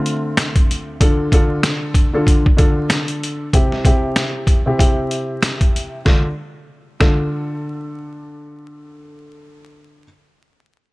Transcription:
Already playing: D2 D3 A3 C4 F4 E5
0.06 closed hi-hat
0.37 snare, closed hi-hat
0.56 kick, closed hi-hat
0.71 closed hi-hat
1.00 D3 D4 F4 A4, kick, closed hi-hat
1.32 D3 D4 F4 A4, kick, closed hi-hat
1.63 snare, closed hi-hat
1.94 kick, closed hi-hat
2.14 D3 D4 F4 A4
2.27 kick, closed hi-hat
2.46 kick
2.57 D3 D4 F4 A4, kick, closed hi-hat
2.90 snare, closed hi-hat
3.08 closed hi-hat
3.23 closed hi-hat
3.53 C3 C4 E4 G4, kick, closed hi-hat
3.72 snare
3.85 C3 C4 E4 G4, kick, closed hi-hat
4.16 snare, closed hi-hat
4.47 kick, closed hi-hat
4.66 C3 C4 E4 G4
4.78 C3 C4 E4 G4, kick, closed hi-hat
5.11 closed hi-hat
5.42 snare, closed hi-hat
5.61 kick, closed hi-hat
5.76 closed hi-hat
6.05 D3 D4 F4 A4, kick, snare
7.00 D3 D4 F4 A4, kick, snare

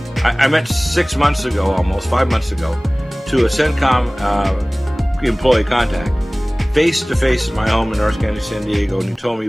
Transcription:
Already playing: A#1 G#3 A#3 A#4 C5 D#5
0.05 closed hi-hat, maracas
0.17 A#4, kick, clap, closed hi-hat, maracas
0.31 A#2, closed hi-hat
0.43 open hi-hat, high conga, maracas
0.58 cross-stick, closed hi-hat, maracas
0.70 D#2 D#4 F5 G5, kick, closed hi-hat, maracas
0.85 closed hi-hat, low conga
0.97 D#5, cross-stick, open hi-hat, maracas
1.11 C#2, closed hi-hat, low conga, maracas
1.24 kick, clap, closed hi-hat, maracas
1.39 cross-stick, closed hi-hat, high conga
1.50 D#2 G3 C#4 D#4 F4 A#4 C5, open hi-hat, maracas
1.66 closed hi-hat, high conga, maracas
1.77 D#2 A#4, kick, closed hi-hat, maracas
1.92 G3 C#4 D#4 F4 C5, open hi-hat
2.04 D#2 G#4, open hi-hat, maracas
2.19 closed hi-hat, maracas
2.31 kick, clap, closed hi-hat, maracas
2.46 C#2, closed hi-hat
2.58 C#4 G#4 F5 C6, open hi-hat, low conga, maracas
2.73 cross-stick, closed hi-hat, maracas
2.85 C#2 C#5, kick, closed hi-hat, maracas
2.99 closed hi-hat, low conga
3.11 cross-stick, open hi-hat, maracas
3.26 G#1, closed hi-hat, low conga, maracas
3.38 C5, kick, clap, closed hi-hat, maracas
3.53 cross-stick, closed hi-hat, high conga
3.65 C#2 G#3 C#4 D#4 F4 C5, open hi-hat, maracas
3.80 closed hi-hat, high conga, maracas
3.91 C#2, kick, closed hi-hat, maracas
4.06 G#3 C#4 D#4 F4 C#5, open hi-hat
4.18 G#1 G#3 C#4 D#4 F4 C5, open hi-hat, maracas
4.33 closed hi-hat, maracas
4.45 kick, clap, closed hi-hat, maracas
4.60 C#2, closed hi-hat
4.72 open hi-hat, high conga, maracas
4.87 G#3 C#4 D#4 F4 C5, cross-stick, closed hi-hat, maracas
4.99 F1 G#3 D#4 F4 F5, kick, closed hi-hat, maracas
5.14 closed hi-hat, low conga
5.26 D#5, cross-stick, open hi-hat, maracas
5.41 D#1, closed hi-hat, low conga, maracas
5.52 kick, clap, closed hi-hat, maracas
5.67 cross-stick, closed hi-hat, high conga
5.79 F1 F3 G#3 C4 D#4 G4 C5, open hi-hat, maracas
5.94 closed hi-hat, high conga, maracas
6.06 F1 A#4, kick, closed hi-hat, maracas
6.21 F3 G#3 C4 D#4 G#4, open hi-hat
6.33 F1 G#4, open hi-hat, maracas
6.48 closed hi-hat, maracas
6.60 kick, clap, closed hi-hat, maracas
6.75 F2, closed hi-hat
6.86 G#4, open hi-hat, low conga, maracas
7.01 cross-stick, closed hi-hat, maracas
7.13 A#1 A#3 A#4 C5 D#5, kick, closed hi-hat, maracas
7.29 closed hi-hat, low conga
7.39 A#4, cross-stick, open hi-hat, maracas
7.55 G#1, closed hi-hat, low conga, maracas
7.67 kick, clap, closed hi-hat, maracas
7.82 cross-stick, closed hi-hat
7.93 A#1 F3 C4 C#4 D#4 G#4 C#5, open hi-hat, maracas
8.08 closed hi-hat, high conga, maracas
8.20 A#1 C5, kick, closed hi-hat, maracas
8.35 F3 C4 C#4 D#4 A#4, open hi-hat
8.46 A#1, open hi-hat, maracas
8.61 closed hi-hat, maracas
8.74 kick, clap, closed hi-hat, maracas
8.88 A#2, closed hi-hat
8.99 open hi-hat, high conga, maracas

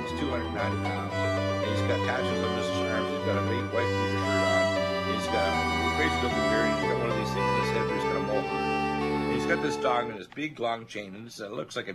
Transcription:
Already playing: B4
0.05 E2 E4 B5
0.18 G4 G5
0.32 E4 B5
0.45 G4 G5
0.58 G2 B4 D5 B5
0.71 G4 D6
0.84 B4 F#5 B5
0.96 G4 D6
1.10 G2 B4 E5 B5
1.24 G4 D6
1.37 B4 D5 B5
1.50 G4 D6
1.63 G2 B4 C5 B5
1.76 G4 D6
1.89 B4 B5
2.03 G4 D6
2.16 F#2 F#4 D5 C6
2.30 A4 D6
2.43 F#4 C6
2.56 A4 D6
2.69 F#2 F#4 C6
2.82 A4 D6
2.95 F#4 C6
3.08 A4 D6
3.20 G2 B4 B5
3.34 G4 D6
3.46 B4 B5
3.59 G4 D6
3.72 G2 G4 B4 B5
4.24 E5
4.76 F#2 G4 D5 B5
5.28 E2 G4 G5 B5
5.53 F#5
6.31 D2 G4 E5 B5
6.82 C2 G4 A4 A5
7.10 C5
7.36 B4
7.62 A4
7.89 C#2 G4 B4 A5
8.03 A4
8.32 G4
8.43 D2 G4 A4 A5
9.00 F#4 A4 A5

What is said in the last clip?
He's 290 pounds, and he's got tattoos on his arms. He's got a bait, wife beater shirt on, and he's got a crazy looking beard, and he's got one of these things in his head where he's got a mohawk. And he's got this dog and this big long chain, and it looks like a